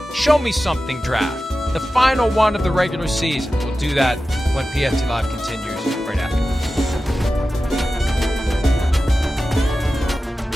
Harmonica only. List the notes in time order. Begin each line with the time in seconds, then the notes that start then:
Already playing: D5
0.20 B4
0.58 B4
0.76 E5
4.01 F#5
4.31 G5
4.93 F#5
5.22 E5
5.39 E5
5.77 B4
6.16 C#5
6.32 F#5
7.71 F#5
7.99 G5
8.63 F#5
8.92 E5
9.09 G5
9.39 F#5
9.57 C#5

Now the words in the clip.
Show me something draft, the final one of the regular season. We'll do that when PFT Live continues right after this.